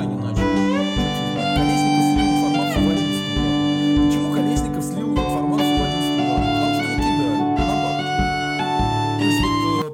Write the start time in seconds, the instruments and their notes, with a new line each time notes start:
Already playing: steel-string acoustic guitar G2 B2 E3 G3 E4 G4
0.18 steel-string acoustic guitar A2
0.36 steel-string acoustic guitar G2 E4, fiddle B4, kick
0.56 steel-string acoustic guitar G4
0.77 steel-string acoustic guitar D4, fiddle D5
0.96 steel-string acoustic guitar D3 B3, kick
1.37 steel-string acoustic guitar D4, fiddle F5
1.56 steel-string acoustic guitar D3, fiddle G5, kick
1.98 steel-string acoustic guitar B3
2.14 steel-string acoustic guitar D3, fiddle G5, kick
2.54 steel-string acoustic guitar D4, fiddle F5
2.75 steel-string acoustic guitar G2 E4, fiddle D5, kick
2.96 steel-string acoustic guitar G4
3.15 steel-string acoustic guitar D4
3.36 steel-string acoustic guitar D3 B3, kick
3.76 steel-string acoustic guitar D4
3.96 steel-string acoustic guitar D3, kick
4.36 steel-string acoustic guitar B3
4.57 steel-string acoustic guitar D3, kick
4.96 steel-string acoustic guitar D4
5.16 steel-string acoustic guitar D3 F#4, fiddle C5, kick
5.58 steel-string acoustic guitar F#4, fiddle D5
5.77 steel-string acoustic guitar A3 D4, kick
6.18 steel-string acoustic guitar F#4, fiddle F5
6.37 steel-string acoustic guitar A2, fiddle F5, kick
6.79 steel-string acoustic guitar D4, fiddle F#5
6.98 steel-string acoustic guitar A3, fiddle A5, kick
7.39 steel-string acoustic guitar F#4
7.57 steel-string acoustic guitar D3 F#4, fiddle F5, kick
7.99 steel-string acoustic guitar F#4, fiddle F#5
8.18 steel-string acoustic guitar A3 D4, kick
8.59 steel-string acoustic guitar F#4, fiddle A5
8.79 steel-string acoustic guitar A2, kick
9.20 steel-string acoustic guitar D4, fiddle A#5
9.39 steel-string acoustic guitar E3, kick
9.43 fiddle C6
9.78 steel-string acoustic guitar F#3